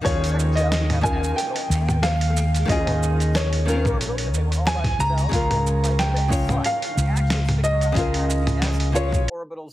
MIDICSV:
0, 0, Header, 1, 5, 480
1, 0, Start_track
1, 0, Tempo, 659341
1, 34, Time_signature, 4, 2, 24, 8
1, 6770, End_track
2, 0, Start_track
2, 0, Title_t, "Grand piano"
2, 0, Program_c, 0, 0
2, 33, Note_on_c, 0, 73, 97
2, 404, Note_on_c, 0, 75, 94
2, 416, Note_off_c, 0, 73, 0
2, 753, Note_on_c, 0, 80, 97
2, 764, Note_off_c, 0, 75, 0
2, 977, Note_off_c, 0, 80, 0
2, 991, Note_on_c, 0, 79, 88
2, 1443, Note_off_c, 0, 79, 0
2, 1475, Note_on_c, 0, 77, 98
2, 1961, Note_on_c, 0, 75, 92
2, 1969, Note_off_c, 0, 77, 0
2, 2440, Note_on_c, 0, 73, 74
2, 2452, Note_off_c, 0, 75, 0
2, 3128, Note_off_c, 0, 73, 0
2, 3401, Note_on_c, 0, 80, 104
2, 3641, Note_on_c, 0, 82, 114
2, 3644, Note_off_c, 0, 80, 0
2, 4363, Note_on_c, 0, 79, 97
2, 4379, Note_off_c, 0, 82, 0
2, 4846, Note_on_c, 0, 77, 96
2, 4853, Note_off_c, 0, 79, 0
2, 5531, Note_off_c, 0, 77, 0
2, 5559, Note_on_c, 0, 75, 100
2, 6487, Note_off_c, 0, 75, 0
2, 6519, Note_on_c, 0, 73, 81
2, 6770, Note_off_c, 0, 73, 0
2, 6770, End_track
3, 0, Start_track
3, 0, Title_t, "Nylon-string guitar"
3, 0, Program_c, 1, 24
3, 10, Note_on_c, 1, 51, 98
3, 21, Note_on_c, 1, 61, 83
3, 39, Note_on_c, 1, 65, 89
3, 55, Note_on_c, 1, 68, 106
3, 716, Note_off_c, 1, 51, 0
3, 722, Note_off_c, 1, 61, 0
3, 731, Note_off_c, 1, 65, 0
3, 737, Note_on_c, 1, 51, 81
3, 738, Note_off_c, 1, 68, 0
3, 743, Note_on_c, 1, 61, 78
3, 754, Note_on_c, 1, 65, 77
3, 758, Note_on_c, 1, 70, 89
3, 977, Note_off_c, 1, 51, 0
3, 980, Note_off_c, 1, 61, 0
3, 985, Note_off_c, 1, 65, 0
3, 987, Note_off_c, 1, 70, 0
3, 1932, Note_on_c, 1, 51, 94
3, 1948, Note_on_c, 1, 61, 85
3, 1960, Note_on_c, 1, 65, 80
3, 1980, Note_on_c, 1, 68, 107
3, 2637, Note_off_c, 1, 51, 0
3, 2645, Note_off_c, 1, 61, 0
3, 2651, Note_off_c, 1, 65, 0
3, 2660, Note_on_c, 1, 51, 80
3, 2661, Note_off_c, 1, 68, 0
3, 2670, Note_on_c, 1, 61, 77
3, 2676, Note_on_c, 1, 65, 71
3, 2684, Note_on_c, 1, 70, 88
3, 2898, Note_off_c, 1, 51, 0
3, 2903, Note_off_c, 1, 61, 0
3, 2906, Note_off_c, 1, 65, 0
3, 2910, Note_off_c, 1, 70, 0
3, 3851, Note_on_c, 1, 49, 87
3, 3866, Note_on_c, 1, 61, 84
3, 3880, Note_on_c, 1, 65, 87
3, 3896, Note_on_c, 1, 70, 95
3, 4557, Note_off_c, 1, 49, 0
3, 4564, Note_off_c, 1, 61, 0
3, 4571, Note_off_c, 1, 65, 0
3, 4574, Note_on_c, 1, 49, 75
3, 4579, Note_off_c, 1, 70, 0
3, 4580, Note_on_c, 1, 61, 74
3, 4592, Note_on_c, 1, 65, 71
3, 4596, Note_on_c, 1, 73, 94
3, 4815, Note_off_c, 1, 49, 0
3, 4818, Note_off_c, 1, 61, 0
3, 4824, Note_off_c, 1, 65, 0
3, 4826, Note_off_c, 1, 73, 0
3, 5767, Note_on_c, 1, 49, 91
3, 5781, Note_on_c, 1, 61, 84
3, 5799, Note_on_c, 1, 65, 89
3, 5814, Note_on_c, 1, 70, 102
3, 6475, Note_off_c, 1, 49, 0
3, 6481, Note_off_c, 1, 61, 0
3, 6491, Note_off_c, 1, 65, 0
3, 6496, Note_on_c, 1, 49, 76
3, 6498, Note_off_c, 1, 70, 0
3, 6502, Note_on_c, 1, 61, 72
3, 6511, Note_on_c, 1, 65, 75
3, 6520, Note_on_c, 1, 73, 89
3, 6736, Note_off_c, 1, 49, 0
3, 6739, Note_off_c, 1, 61, 0
3, 6744, Note_off_c, 1, 65, 0
3, 6748, Note_off_c, 1, 73, 0
3, 6770, End_track
4, 0, Start_track
4, 0, Title_t, "Fretless electric bass"
4, 0, Program_c, 2, 35
4, 36, Note_on_c, 2, 39, 95
4, 953, Note_off_c, 2, 39, 0
4, 1236, Note_on_c, 2, 39, 97
4, 1913, Note_off_c, 2, 39, 0
4, 1954, Note_on_c, 2, 39, 96
4, 2911, Note_off_c, 2, 39, 0
4, 2911, Note_on_c, 2, 34, 90
4, 3151, Note_off_c, 2, 34, 0
4, 3151, Note_on_c, 2, 39, 88
4, 3591, Note_off_c, 2, 39, 0
4, 3632, Note_on_c, 2, 37, 79
4, 3821, Note_off_c, 2, 37, 0
4, 3872, Note_on_c, 2, 37, 95
4, 4791, Note_off_c, 2, 37, 0
4, 5075, Note_on_c, 2, 37, 101
4, 5753, Note_off_c, 2, 37, 0
4, 5789, Note_on_c, 2, 37, 98
4, 6755, Note_off_c, 2, 37, 0
4, 6770, End_track
5, 0, Start_track
5, 0, Title_t, "Drums"
5, 35, Note_on_c, 9, 36, 121
5, 41, Note_on_c, 9, 46, 62
5, 48, Note_on_c, 9, 82, 33
5, 108, Note_off_c, 9, 36, 0
5, 113, Note_off_c, 9, 46, 0
5, 120, Note_off_c, 9, 82, 0
5, 173, Note_on_c, 9, 46, 45
5, 246, Note_off_c, 9, 46, 0
5, 288, Note_on_c, 9, 82, 81
5, 361, Note_off_c, 9, 82, 0
5, 414, Note_on_c, 9, 46, 30
5, 421, Note_on_c, 9, 82, 46
5, 487, Note_off_c, 9, 46, 0
5, 494, Note_off_c, 9, 82, 0
5, 522, Note_on_c, 9, 38, 101
5, 522, Note_on_c, 9, 46, 62
5, 529, Note_on_c, 9, 82, 34
5, 595, Note_off_c, 9, 38, 0
5, 595, Note_off_c, 9, 46, 0
5, 602, Note_off_c, 9, 82, 0
5, 654, Note_on_c, 9, 45, 69
5, 654, Note_on_c, 9, 46, 39
5, 727, Note_off_c, 9, 45, 0
5, 727, Note_off_c, 9, 46, 0
5, 753, Note_on_c, 9, 36, 106
5, 768, Note_on_c, 9, 82, 74
5, 826, Note_off_c, 9, 36, 0
5, 841, Note_off_c, 9, 82, 0
5, 900, Note_on_c, 9, 82, 46
5, 973, Note_off_c, 9, 82, 0
5, 1006, Note_on_c, 9, 46, 58
5, 1013, Note_on_c, 9, 82, 33
5, 1078, Note_off_c, 9, 46, 0
5, 1085, Note_off_c, 9, 82, 0
5, 1133, Note_on_c, 9, 46, 44
5, 1206, Note_off_c, 9, 46, 0
5, 1249, Note_on_c, 9, 82, 73
5, 1322, Note_off_c, 9, 82, 0
5, 1372, Note_on_c, 9, 45, 76
5, 1379, Note_on_c, 9, 82, 45
5, 1445, Note_off_c, 9, 45, 0
5, 1452, Note_off_c, 9, 82, 0
5, 1478, Note_on_c, 9, 38, 101
5, 1478, Note_on_c, 9, 46, 67
5, 1485, Note_on_c, 9, 82, 34
5, 1551, Note_off_c, 9, 38, 0
5, 1551, Note_off_c, 9, 46, 0
5, 1558, Note_off_c, 9, 82, 0
5, 1610, Note_on_c, 9, 46, 46
5, 1683, Note_off_c, 9, 46, 0
5, 1724, Note_on_c, 9, 82, 85
5, 1797, Note_off_c, 9, 82, 0
5, 1853, Note_on_c, 9, 46, 32
5, 1860, Note_on_c, 9, 82, 45
5, 1926, Note_off_c, 9, 46, 0
5, 1933, Note_off_c, 9, 82, 0
5, 1953, Note_on_c, 9, 36, 127
5, 1961, Note_on_c, 9, 46, 59
5, 1968, Note_on_c, 9, 82, 33
5, 2026, Note_off_c, 9, 36, 0
5, 2034, Note_off_c, 9, 46, 0
5, 2041, Note_off_c, 9, 82, 0
5, 2091, Note_on_c, 9, 45, 76
5, 2091, Note_on_c, 9, 46, 39
5, 2164, Note_off_c, 9, 45, 0
5, 2164, Note_off_c, 9, 46, 0
5, 2206, Note_on_c, 9, 82, 75
5, 2279, Note_off_c, 9, 82, 0
5, 2331, Note_on_c, 9, 46, 27
5, 2338, Note_on_c, 9, 82, 45
5, 2404, Note_off_c, 9, 46, 0
5, 2411, Note_off_c, 9, 82, 0
5, 2438, Note_on_c, 9, 38, 93
5, 2438, Note_on_c, 9, 46, 63
5, 2445, Note_on_c, 9, 82, 33
5, 2511, Note_off_c, 9, 38, 0
5, 2511, Note_off_c, 9, 46, 0
5, 2518, Note_off_c, 9, 82, 0
5, 2567, Note_on_c, 9, 46, 39
5, 2640, Note_off_c, 9, 46, 0
5, 2681, Note_on_c, 9, 82, 82
5, 2754, Note_off_c, 9, 82, 0
5, 2803, Note_on_c, 9, 36, 102
5, 2807, Note_on_c, 9, 45, 79
5, 2814, Note_on_c, 9, 82, 45
5, 2876, Note_off_c, 9, 36, 0
5, 2880, Note_off_c, 9, 45, 0
5, 2887, Note_off_c, 9, 82, 0
5, 2918, Note_on_c, 9, 46, 56
5, 2925, Note_on_c, 9, 82, 31
5, 2991, Note_off_c, 9, 46, 0
5, 2998, Note_off_c, 9, 82, 0
5, 3044, Note_on_c, 9, 46, 40
5, 3117, Note_off_c, 9, 46, 0
5, 3161, Note_on_c, 9, 82, 78
5, 3234, Note_off_c, 9, 82, 0
5, 3290, Note_on_c, 9, 46, 31
5, 3297, Note_on_c, 9, 82, 45
5, 3363, Note_off_c, 9, 46, 0
5, 3370, Note_off_c, 9, 82, 0
5, 3398, Note_on_c, 9, 38, 97
5, 3398, Note_on_c, 9, 46, 61
5, 3405, Note_on_c, 9, 82, 36
5, 3471, Note_off_c, 9, 38, 0
5, 3471, Note_off_c, 9, 46, 0
5, 3478, Note_off_c, 9, 82, 0
5, 3523, Note_on_c, 9, 36, 62
5, 3527, Note_on_c, 9, 38, 30
5, 3527, Note_on_c, 9, 45, 77
5, 3527, Note_on_c, 9, 46, 40
5, 3596, Note_off_c, 9, 36, 0
5, 3600, Note_off_c, 9, 38, 0
5, 3600, Note_off_c, 9, 45, 0
5, 3600, Note_off_c, 9, 46, 0
5, 3641, Note_on_c, 9, 82, 80
5, 3714, Note_off_c, 9, 82, 0
5, 3768, Note_on_c, 9, 46, 28
5, 3775, Note_on_c, 9, 82, 45
5, 3841, Note_off_c, 9, 46, 0
5, 3848, Note_off_c, 9, 82, 0
5, 3871, Note_on_c, 9, 36, 108
5, 3880, Note_on_c, 9, 46, 59
5, 3887, Note_on_c, 9, 82, 31
5, 3944, Note_off_c, 9, 36, 0
5, 3952, Note_off_c, 9, 46, 0
5, 3959, Note_off_c, 9, 82, 0
5, 4009, Note_on_c, 9, 45, 77
5, 4009, Note_on_c, 9, 46, 44
5, 4082, Note_off_c, 9, 45, 0
5, 4082, Note_off_c, 9, 46, 0
5, 4126, Note_on_c, 9, 82, 74
5, 4199, Note_off_c, 9, 82, 0
5, 4249, Note_on_c, 9, 46, 30
5, 4257, Note_on_c, 9, 82, 43
5, 4322, Note_off_c, 9, 46, 0
5, 4329, Note_off_c, 9, 82, 0
5, 4361, Note_on_c, 9, 38, 94
5, 4361, Note_on_c, 9, 46, 65
5, 4368, Note_on_c, 9, 82, 31
5, 4434, Note_off_c, 9, 38, 0
5, 4434, Note_off_c, 9, 46, 0
5, 4441, Note_off_c, 9, 82, 0
5, 4488, Note_on_c, 9, 46, 38
5, 4561, Note_off_c, 9, 46, 0
5, 4590, Note_on_c, 9, 36, 96
5, 4603, Note_on_c, 9, 82, 78
5, 4662, Note_off_c, 9, 36, 0
5, 4676, Note_off_c, 9, 82, 0
5, 4725, Note_on_c, 9, 45, 80
5, 4732, Note_on_c, 9, 82, 46
5, 4798, Note_off_c, 9, 45, 0
5, 4805, Note_off_c, 9, 82, 0
5, 4837, Note_on_c, 9, 46, 57
5, 4844, Note_on_c, 9, 82, 29
5, 4910, Note_off_c, 9, 46, 0
5, 4917, Note_off_c, 9, 82, 0
5, 4968, Note_on_c, 9, 46, 41
5, 5041, Note_off_c, 9, 46, 0
5, 5082, Note_on_c, 9, 82, 74
5, 5154, Note_off_c, 9, 82, 0
5, 5215, Note_on_c, 9, 82, 47
5, 5287, Note_off_c, 9, 82, 0
5, 5316, Note_on_c, 9, 38, 94
5, 5316, Note_on_c, 9, 46, 62
5, 5323, Note_on_c, 9, 82, 33
5, 5389, Note_off_c, 9, 38, 0
5, 5389, Note_off_c, 9, 46, 0
5, 5396, Note_off_c, 9, 82, 0
5, 5450, Note_on_c, 9, 45, 82
5, 5450, Note_on_c, 9, 46, 43
5, 5522, Note_off_c, 9, 45, 0
5, 5522, Note_off_c, 9, 46, 0
5, 5563, Note_on_c, 9, 82, 82
5, 5636, Note_off_c, 9, 82, 0
5, 5688, Note_on_c, 9, 46, 28
5, 5695, Note_on_c, 9, 82, 45
5, 5761, Note_off_c, 9, 46, 0
5, 5768, Note_off_c, 9, 82, 0
5, 5790, Note_on_c, 9, 36, 114
5, 5797, Note_on_c, 9, 46, 65
5, 5804, Note_on_c, 9, 82, 32
5, 5862, Note_off_c, 9, 36, 0
5, 5870, Note_off_c, 9, 46, 0
5, 5877, Note_off_c, 9, 82, 0
5, 5927, Note_on_c, 9, 46, 43
5, 6000, Note_off_c, 9, 46, 0
5, 6044, Note_on_c, 9, 82, 74
5, 6117, Note_off_c, 9, 82, 0
5, 6166, Note_on_c, 9, 45, 83
5, 6166, Note_on_c, 9, 46, 30
5, 6173, Note_on_c, 9, 82, 42
5, 6239, Note_off_c, 9, 45, 0
5, 6239, Note_off_c, 9, 46, 0
5, 6246, Note_off_c, 9, 82, 0
5, 6275, Note_on_c, 9, 38, 91
5, 6275, Note_on_c, 9, 46, 63
5, 6282, Note_on_c, 9, 82, 32
5, 6348, Note_off_c, 9, 38, 0
5, 6348, Note_off_c, 9, 46, 0
5, 6355, Note_off_c, 9, 82, 0
5, 6406, Note_on_c, 9, 46, 39
5, 6479, Note_off_c, 9, 46, 0
5, 6521, Note_on_c, 9, 82, 77
5, 6594, Note_off_c, 9, 82, 0
5, 6642, Note_on_c, 9, 36, 107
5, 6654, Note_on_c, 9, 82, 42
5, 6715, Note_off_c, 9, 36, 0
5, 6727, Note_off_c, 9, 82, 0
5, 6770, End_track
0, 0, End_of_file